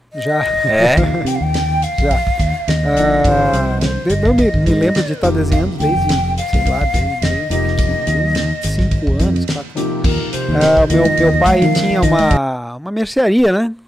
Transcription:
0.13 1.00 D#5 medium
0.97 1.09 D#2 medium
0.97 1.86 C3 soft
0.97 1.86 F3 soft
0.97 1.86 A#3 soft
0.97 1.86 D#4 soft
0.97 1.86 G4 medium
0.97 1.29 F5 medium
0.97 kick medium
0.97 ride medium
1.24 1.37 C3 medium
1.24 1.37 G5 medium
1.24 snare soft
1.24 hi-hat pedal medium
1.24 ride soft
1.35 1.44 F5 medium
1.41 1.84 D#2 medium
1.41 1.85 G5 medium
1.54 snare medium
1.54 ride medium
1.82 2.70 F5 medium
1.82 hi-hat pedal medium
1.82 ride soft
1.98 2.20 A#1 medium
1.98 kick medium
1.98 ride medium
2.11 kick medium
2.11 ride medium
2.27 kick medium
2.39 2.51 D#2 medium
2.39 kick medium
2.39 hi-hat pedal medium
2.39 ride soft
2.68 2.96 D#2 medium
2.68 3.25 D#5 medium
2.68 snare medium
2.68 ride medium
2.96 3.18 A#1 medium
2.96 3.19 C3 medium
2.96 3.19 F3 medium
2.96 3.20 A#3 medium
2.96 3.20 D#4 medium
2.96 3.20 A#4 medium
2.96 hi-hat pedal medium
2.96 ride soft
3.24 3.46 G#1 medium
3.24 4.13 C3 medium
3.24 4.14 F3 medium
3.24 4.13 A#3 soft
3.24 4.14 D#4 soft
3.24 4.14 G4 medium
3.24 3.78 C5 medium
3.24 kick medium
3.24 ride medium
3.53 3.96 C2 medium
3.53 hi-hat pedal medium
3.53 ride soft
3.81 4.13 C5 medium
3.81 snare medium
3.81 ride medium
4.09 4.43 G1 medium
4.09 4.29 D#5 medium
4.09 hi-hat pedal medium
4.09 ride soft
4.25 4.42 F5 medium
4.25 kick medium
4.38 4.68 D#5 medium
4.38 kick medium
4.38 ride medium
4.54 4.63 G#1 medium
4.54 kick medium
4.66 4.88 G#2 medium
4.66 5.22 D#5 medium
4.66 kick medium
4.66 hi-hat pedal medium
4.66 ride soft
4.82 ride soft
4.95 snare medium
4.95 ride medium
5.23 5.66 F1 medium
5.23 6.15 C3 medium
5.23 6.15 F3 medium
5.23 6.15 A#3 medium
5.23 6.15 D#4 medium
5.23 6.15 G4 medium
5.23 hi-hat pedal medium
5.23 ride soft
5.52 5.59 F5 medium
5.52 kick medium
5.52 ride medium
5.80 5.92 D2 medium
5.80 6.33 G5 medium
5.80 hi-hat pedal medium
5.80 ride soft
5.96 6.39 F1 medium
6.09 snare loud
6.09 ride medium
6.37 7.25 F5 medium
6.37 hi-hat pedal medium
6.37 ride medium
6.53 6.74 C2 medium
6.53 kick medium
6.53 ride medium
6.66 kick medium
6.66 ride medium
6.81 kick medium
6.94 7.06 F1 medium
6.94 kick medium
6.94 snare soft
6.94 hi-hat pedal medium
6.94 ride medium
7.22 7.34 F1 medium
7.22 7.51 D#5 medium
7.22 snare medium
7.22 ride medium
7.50 7.93 F1 medium
7.50 8.42 C3 medium
7.50 8.41 F3 medium
7.50 8.42 A#3 medium
7.50 8.42 D#4 medium
7.50 8.42 G4 medium
7.50 9.45 D#5 medium
7.50 hi-hat pedal medium
7.50 ride medium
7.68 snare soft
7.79 kick loud
7.79 ride medium
8.07 8.50 D#2 medium
8.07 hi-hat pedal medium
8.07 ride medium
8.35 snare loud
8.35 ride medium
8.63 8.97 G#1 medium
8.63 snare soft
8.63 hi-hat pedal medium
8.63 ride medium
8.79 kick medium
8.79 snare soft
8.91 kick medium
8.91 ride medium
9.07 9.17 F1 medium
9.07 kick medium
9.19 9.41 F2 medium
9.19 kick medium
9.19 hi-hat pedal medium
9.19 ride soft
9.36 ride soft
9.48 snare medium
9.48 ride medium
9.75 9.99 C3 medium
9.75 9.99 F3 medium
9.75 9.99 A#3 medium
9.75 9.99 D#4 medium
9.75 9.99 G4 medium
9.75 hi-hat pedal medium
9.75 ride soft
10.04 10.17 D#2 medium
10.04 10.31 A#2 medium
10.04 10.71 C3 medium
10.04 10.71 F3 soft
10.04 10.71 A#3 medium
10.04 10.72 D#4 medium
10.04 10.31 A#4 medium
10.04 kick loud
10.04 crash medium
10.32 10.86 C3 medium
10.32 10.86 C5 medium
10.32 muted fretless electric bass stroke soft
10.32 hi-hat pedal medium
10.32 ride medium
10.49 10.58 D#2 medium
10.61 snare loud
10.61 ride medium
10.77 muted fretless electric bass stroke soft
10.77 kick medium
10.88 11.02 D#2 medium
10.88 11.45 C3 medium
10.88 11.47 D#3 medium
10.88 11.45 F3 medium
10.88 11.45 A#3 medium
10.88 11.45 D#4 medium
10.88 11.45 F4 medium
10.88 11.47 D#5 medium
10.88 hi-hat pedal medium
10.88 ride medium
10.88 low conga medium
11.05 ride medium
11.05 high conga medium
11.17 11.39 D#2 medium
11.17 ride medium
11.34 low conga medium
11.45 12.04 F3 medium
11.45 12.05 F5 loud
11.45 kick medium
11.45 hi-hat pedal medium
11.45 ride medium
11.45 high conga medium
11.62 12.17 C3 medium
11.62 11.71 D#3 medium
11.62 12.17 F3 medium
11.62 12.17 A#3 medium
11.62 12.17 D#4 medium
11.62 12.17 A#4 medium
11.62 ride medium
11.75 snare medium
11.75 ride medium
11.90 muted fretless electric bass stroke soft
12.03 12.15 D#3 medium
12.03 12.37 D#3 medium
12.03 12.37 D#5 medium
12.03 kick medium
12.03 hi-hat pedal medium
12.03 ride medium
12.18 muted fretless electric bass stroke soft
12.18 snare soft
12.18 ride medium
12.18 high conga medium
12.31 12.37 G#1 loud
12.31 12.37 C3 medium
12.31 12.37 F3 medium
12.31 12.37 A#3 medium
12.31 12.37 D#4 medium
12.31 12.37 G#4 medium
12.31 kick loud
12.31 ride medium

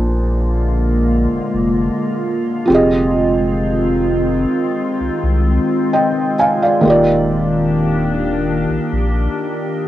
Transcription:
0.00 1.27 A#1 loud
0.00 2.63 A#2 medium
0.00 2.67 D3 medium
0.00 6.81 G#3 medium
0.00 2.64 A#3 medium
0.00 2.66 A#3 medium
0.00 2.66 D4 medium
0.00 6.81 F4 medium
0.00 2.67 G#4 medium
0.00 2.68 C5 medium
1.31 1.40 F1 soft
1.54 1.89 F1 medium
2.65 6.33 F3 medium
2.65 6.34 C4 medium
2.70 4.45 F1 loud
2.70 9.87 D#3 medium
2.70 6.81 C4 medium
2.70 6.35 G4 medium
2.70 6.36 G#4 medium
2.74 5.91 D#5 medium
5.00 5.10 C2 soft
5.23 5.58 C2 loud
5.93 6.37 D#5 medium
5.93 6.37 G5 medium
6.39 6.61 F5 medium
6.39 6.61 G#5 medium
6.63 6.89 D5 medium
6.63 7.06 F5 medium
6.81 9.87 D#3 medium
6.81 9.87 A#3 medium
6.81 9.87 D4 medium
6.81 9.87 G4 medium
6.85 8.66 D#1 loud
6.85 9.87 F4 medium
6.85 9.87 G4 medium
6.90 9.87 D5 medium
8.70 8.79 A#1 soft
8.93 9.28 A#1 medium

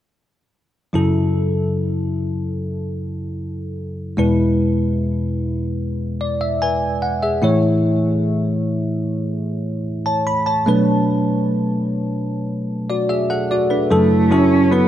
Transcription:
0.93 4.14 F#2 soft
0.93 4.14 C#3 soft
0.93 4.14 F#3 soft
0.93 4.14 E4 soft
0.93 4.15 A4 medium
4.17 7.38 E2 soft
4.17 7.38 B2 soft
4.17 7.38 G#3 soft
4.17 7.39 E4 soft
4.17 6.58 B4 soft
6.21 6.40 D5 soft
6.41 6.60 E5 soft
6.62 7.01 B4 soft
6.62 7.39 G#5 soft
7.02 7.21 F#5 soft
7.23 7.61 G#4 soft
7.23 7.61 E5 soft
7.42 10.63 A2 soft
7.42 10.63 E3 soft
7.42 10.62 A3 soft
7.42 10.63 E4 soft
7.42 9.82 C#5 medium
10.06 10.26 C#5 soft
10.06 10.25 A5 soft
10.27 10.46 B5 soft
10.46 10.85 C#5 soft
10.46 10.85 A5 soft
10.66 13.87 B2 soft
10.66 13.87 F#3 soft
10.66 13.87 A3 soft
10.66 12.66 D4 soft
10.66 12.66 B4 medium
12.90 13.09 F#4 soft
12.90 13.09 D5 soft
13.09 13.29 G#4 soft
13.09 13.29 E5 soft
13.30 13.50 A4 soft
13.30 13.49 F#5 soft
13.51 13.70 F#4 soft
13.51 13.70 D5 soft
13.70 14.09 D4 soft
13.70 14.09 B4 soft
13.91 14.87 F#2 soft
13.91 14.87 C#3 soft
13.91 14.29 F#3 medium
13.91 14.32 A3 medium
13.91 14.30 E4 medium
13.91 14.30 A4 medium
14.31 14.70 F#3 medium
14.31 14.72 C#4 medium
14.31 14.70 E4 soft
14.31 14.70 A4 medium
14.71 14.87 F#3 medium
14.71 14.87 B3 medium
14.71 14.87 E4 soft
14.71 14.87 B4 medium

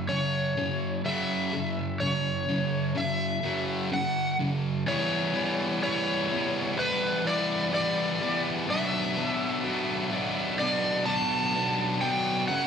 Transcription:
0.00 0.13 E5 loud
0.09 0.53 F#2 medium
0.09 0.53 C#3 medium
0.09 1.08 C#5 medium
0.57 1.01 F#2 medium
0.57 1.01 C#3 medium
1.05 1.50 F#2 medium
1.05 1.51 C#3 loud
1.05 1.51 F#3 loud
1.05 2.04 E5 medium
1.53 1.96 F#2 medium
1.53 1.96 C#3 medium
2.00 2.44 F#2 medium
2.00 2.44 C#3 medium
2.00 2.99 C#5 medium
2.49 2.92 F#2 medium
2.49 2.92 C#3 medium
2.95 3.39 F#2 medium
2.95 3.39 C#3 medium
2.95 3.93 E5 medium
3.43 3.89 F#2 medium
3.43 3.89 C#3 medium
3.43 3.90 F#3 loud
3.92 4.35 F#2 medium
3.92 4.35 C#3 loud
3.92 4.37 F#5 medium
4.39 4.83 F#2 medium
4.39 4.83 C#3 medium
4.86 5.33 E3 loud
4.86 5.33 G3 medium
4.86 5.34 B3 medium
4.86 5.34 E4 loud
4.86 5.82 C#5 medium
5.34 5.80 E3 medium
5.34 5.81 G3 medium
5.34 5.82 B3 loud
5.34 5.82 E4 loud
5.82 6.28 E3 medium
5.82 6.28 G3 medium
5.82 6.30 B3 medium
5.82 6.30 E4 medium
5.82 6.75 C#5 medium
6.29 6.75 E3 medium
6.29 6.76 G3 medium
6.29 6.76 B3 medium
6.29 6.77 E4 medium
6.76 7.23 E3 medium
6.76 7.24 G3 loud
6.76 7.24 B3 loud
6.76 7.25 E4 loud
6.76 7.28 B4 loud
7.24 7.71 E3 medium
7.24 7.71 G3 medium
7.24 7.72 B3 loud
7.24 7.73 E4 medium
7.24 7.73 D5 medium
7.72 8.20 E3 medium
7.72 8.20 G3 medium
7.72 8.21 B3 medium
7.72 8.21 E4 loud
7.72 8.42 D5 loud
8.21 8.66 E3 medium
8.21 8.66 G3 loud
8.21 8.67 B3 loud
8.21 8.67 E4 loud
8.67 9.15 B2 medium
8.67 9.16 F#3 loud
8.67 9.16 B3 loud
8.67 9.17 D4 loud
8.67 10.66 E5 loud
9.16 9.63 B2 medium
9.16 9.64 F#3 loud
9.16 9.64 B3 medium
9.16 9.64 D4 loud
9.64 10.10 B2 medium
9.64 10.12 F#3 medium
9.64 10.11 B3 loud
9.64 10.12 D4 medium
10.11 10.58 B2 medium
10.11 10.59 F#3 medium
10.11 10.59 B3 medium
10.11 10.59 D4 loud
10.59 11.05 B2 loud
10.59 11.06 F#3 loud
10.59 11.06 B3 loud
10.59 11.07 D4 loud
10.59 11.09 D5 loud
11.06 11.53 B2 loud
11.06 11.54 F#3 medium
11.06 11.54 B3 loud
11.06 11.54 D4 loud
11.06 12.01 A5 loud
11.54 11.99 B2 medium
11.54 12.01 F#3 loud
11.54 12.00 B3 loud
11.54 12.01 D4 loud
12.00 12.46 B2 medium
12.00 12.50 F#3 loud
12.00 12.47 B3 loud
12.00 12.47 D4 loud
12.00 12.48 G5 medium
12.48 12.66 F#2 loud
12.48 12.66 C#3 loud
12.48 12.66 F#3 loud
12.48 12.66 A#3 loud
12.48 12.66 C#4 loud
12.48 12.66 F#5 loud

